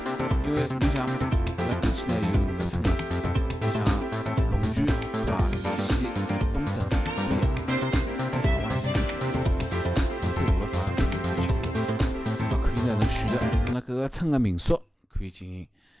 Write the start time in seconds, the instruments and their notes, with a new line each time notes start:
Already playing: grand piano A#3 D4 E4 G4
0.06 analog synth bass C3, open hi-hat, high bongo
0.19 analog synth bass C3, grand piano A#3 D4 E4 A4, closed hi-hat, high conga, cabasa
0.31 analog synth bass C2, clean electric guitar C4 E4 G4 A4, kick, closed hi-hat, cabasa
0.44 grand piano A#3 D4 E4 G4, cabasa
0.56 analog synth bass C3, muted clean electric guitar stroke, open hi-hat, low conga
0.70 analog synth bass C3, closed hi-hat, cabasa
0.81 analog synth bass C2, grand piano A#3 D4 E4 G4, kick, snare, closed hi-hat, cabasa
0.96 finger snap, cabasa
1.07 analog synth bass C3, open hi-hat
1.20 analog synth bass C3, grand piano A3 C4 E4 A4, muted clean electric guitar stroke, closed hi-hat, high conga, low conga, cabasa
1.32 analog synth bass F1, clean electric guitar C4 E4 F4 A4, kick, closed hi-hat, cabasa
1.46 finger snap, high bongo, low conga, cabasa
1.58 analog synth bass F2, grand piano A3 C4 E4 G4, open hi-hat
1.71 analog synth bass F2, clean electric guitar C4 E4 F4 A4, closed hi-hat, cabasa
1.83 analog synth bass F1, kick, snare, closed hi-hat, cabasa
1.97 grand piano A3 C4 E4 G4, high bongo, cabasa
2.09 analog synth bass F2, open hi-hat, high bongo
2.22 analog synth bass F2, grand piano A3 C4 E4 A4, closed hi-hat, high conga, cabasa
2.34 analog synth bass F1, clean electric guitar C4 E4 F4 G4, kick, closed hi-hat, cabasa
2.47 grand piano A3 C4 E4 G4, cabasa
2.60 analog synth bass F2, muted clean electric guitar stroke, open hi-hat
2.73 analog synth bass F2, closed hi-hat, low conga, cabasa
2.85 analog synth bass F1, grand piano A3 C4 G4 E5, kick, snare, closed hi-hat, cabasa
2.99 finger snap, high conga, cabasa
3.11 analog synth bass F2, open hi-hat
3.24 analog synth bass F2, grand piano A3 C4 E4 A4, muted clean electric guitar stroke, closed hi-hat, high conga, low conga, cabasa
3.35 analog synth bass A1, clean electric guitar C4 E4 G4 A4, kick, closed hi-hat, cabasa
3.50 finger snap, high bongo, low conga, cabasa
3.61 analog synth bass A2, grand piano A3 C4 E4 G4, open hi-hat
3.75 analog synth bass A2, clean electric guitar C4 E4 G4 A4, closed hi-hat, cabasa
3.87 analog synth bass A1, kick, snare, closed hi-hat, cabasa
4.00 grand piano A3 C4 E4 G4, high bongo, cabasa
4.12 analog synth bass A2, open hi-hat, high bongo
4.25 analog synth bass A2, grand piano A3 C4 E4 A4, closed hi-hat, high conga, cabasa
4.37 analog synth bass A1, clean electric guitar C4 E4 G4 A4, kick, closed hi-hat, cabasa
4.51 grand piano A3 C4 E4 G4, cabasa
4.63 analog synth bass A2, muted clean electric guitar stroke, open hi-hat, low conga
4.77 analog synth bass A2, closed hi-hat, cabasa
4.88 analog synth bass A1, grand piano A3 C4 E4 G4, kick, snare, closed hi-hat, cabasa
5.02 finger snap, cabasa
5.14 analog synth bass A2, open hi-hat
5.27 analog synth bass A2, grand piano A#3 D4 F4 A#4, muted clean electric guitar stroke, closed hi-hat, high bongo, high conga, low conga, cabasa
5.39 analog synth bass G1, clean electric guitar A#3 F4 G4 A4, analog synth pad C4 C5, kick, closed hi-hat, ride, crash, cabasa
5.53 finger snap, high bongo, low conga, cabasa
5.64 analog synth bass G2, grand piano A#3 D4 F4 A4, open hi-hat, ride
5.78 analog synth bass G2, clean electric guitar A#3 F4 G4 A4, closed hi-hat, cabasa
5.90 analog synth bass G1, kick, snare, closed hi-hat, ride, cabasa
6.03 grand piano A#3 D4 F4 A4, high bongo, cabasa
6.16 analog synth bass G2, open hi-hat, ride, high bongo
6.29 analog synth bass G2, grand piano A#3 D4 F4 A#4, closed hi-hat, high conga, cabasa
6.41 analog synth bass G1, clean electric guitar A#3 F4 G4 A4, kick, closed hi-hat, ride, cabasa
6.54 grand piano A#3 D4 F4 A4, cabasa
6.66 analog synth bass G2, muted clean electric guitar stroke, open hi-hat, ride
6.80 analog synth bass G2, closed hi-hat, low conga, cabasa
6.91 analog synth bass G1, grand piano A#3 D4 F4 A4, kick, snare, closed hi-hat, ride, cabasa
7.06 violin section A#4, finger snap, high conga, cabasa
7.17 analog synth bass G2, open hi-hat, ride
7.31 analog synth bass G2, grand piano A#3 D4 E4 A4, muted clean electric guitar stroke, closed hi-hat, high conga, low conga, cabasa
7.42 analog synth bass C2, clean electric guitar C4 E4 G4 A#4, kick, closed hi-hat, ride, cabasa
7.56 finger snap, high bongo, low conga, cabasa
7.68 analog synth bass C3, grand piano A#3 D4 E4 G4, violin section C5, open hi-hat, ride
7.81 analog synth bass C3, clean electric guitar C4 E4 G4 A#4, violin section C5, closed hi-hat, cabasa
7.93 analog synth bass C2, kick, snare, closed hi-hat, ride, cabasa
8.07 grand piano A#3 D4 E4 G4, high bongo, cabasa
8.19 analog synth bass C3, open hi-hat, ride, high bongo
8.32 analog synth bass C3, grand piano A#3 D4 E4 A4, closed hi-hat, high conga, cabasa
8.44 analog synth bass C2, clean electric guitar C4 E4 G4 A4, violin section E5, kick, closed hi-hat, ride, cabasa
8.58 grand piano A#3 D4 E4 G4, violin section E5, cabasa
8.70 analog synth bass C3, muted clean electric guitar stroke, open hi-hat, ride, low conga
8.84 analog synth bass C3, violin section D5, closed hi-hat, cabasa
8.95 analog synth bass C2, grand piano A#3 D4 E4 G4, violin section D5, kick, snare, closed hi-hat, ride, cabasa
9.09 finger snap, cabasa
9.21 analog synth bass C3, open hi-hat, ride
9.34 analog synth bass C3, grand piano A3 C4 E4 A4, muted clean electric guitar stroke, closed hi-hat, high conga, low conga, cabasa
9.46 analog synth bass F1, clean electric guitar C4 E4 F4 A4, kick, closed hi-hat, ride, cabasa
9.60 finger snap, high bongo, low conga, cabasa
9.71 analog synth bass F2, grand piano A3 C4 E4 G4, open hi-hat, ride
9.85 analog synth bass F2, clean electric guitar C4 E4 F4 A4, closed hi-hat, cabasa
9.97 analog synth bass F1, kick, snare, closed hi-hat, ride, cabasa
10.10 grand piano A3 C4 E4 G4, high bongo, cabasa
10.22 analog synth bass F2, open hi-hat, ride, high bongo
10.36 analog synth bass F2, grand piano A3 C4 E4 A4, closed hi-hat, high conga, cabasa
10.47 analog synth bass F1, clean electric guitar C4 E4 F4 A4, kick, closed hi-hat, ride, cabasa
10.61 grand piano A3 C4 E4 G4, cabasa
10.73 analog synth bass F2, muted clean electric guitar stroke, open hi-hat, ride
10.87 analog synth bass F2, closed hi-hat, low conga, cabasa
10.98 analog synth bass F1, grand piano A3 C4 G4 E5, kick, snare, closed hi-hat, ride, cabasa
11.12 finger snap, high conga, cabasa
11.24 analog synth bass F2, open hi-hat, ride
11.37 analog synth bass F2, grand piano A3 C4 E4 A4, muted clean electric guitar stroke, closed hi-hat, high conga, low conga, cabasa
11.49 analog synth bass A1, clean electric guitar C4 E4 G4 A4, kick, closed hi-hat, ride, cabasa
11.63 finger snap, high bongo, low conga, cabasa
11.75 analog synth bass A2, grand piano A3 C4 E4 G4, open hi-hat, ride
11.88 analog synth bass A2, clean electric guitar C4 E4 G4 A4, closed hi-hat, cabasa
12.00 analog synth bass A1, kick, snare, closed hi-hat, ride, cabasa
12.14 grand piano A3 C4 E4 G4, high bongo, cabasa
12.26 analog synth bass A2, open hi-hat, ride, high bongo
12.39 analog synth bass A2, grand piano A3 C4 E4 A4, closed hi-hat, high conga, cabasa
12.51 analog synth bass A1, clean electric guitar C4 E4 G4 C5, kick, closed hi-hat, ride, cabasa
12.65 grand piano A3 C4 E4 G4, cabasa
12.76 analog synth bass A2, muted clean electric guitar stroke, open hi-hat, ride, low conga
12.90 analog synth bass A2, closed hi-hat, cabasa
13.02 analog synth bass A1, grand piano A3 C4 E4 G4, clean electric guitar G5, kick, snare, closed hi-hat, ride, cabasa
13.16 finger snap, cabasa
13.27 analog synth bass A2, grand piano A3 C4 E4 C5, clean electric guitar E5, open hi-hat, ride
13.41 analog synth bass A2, grand piano A#3 D4 F4 G4, muted clean electric guitar stroke, closed hi-hat, high conga, low conga, cabasa
13.52 analog synth bass G1, clean electric guitar A#3 F4 G4 A4, analog synth pad D4 E5, kick, closed hi-hat, ride, cabasa
13.67 finger snap, high bongo, low conga, cabasa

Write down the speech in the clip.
因为侬想阿拉枸杞呢有五个村啦，侬想龙泉对伐？濂县、东升、官衙，跟大王还是有段距离个啦。侬走路了啥可能是比较吃力个啦。那么可以呢，侬选择蹲辣搿个村个民宿，可以进行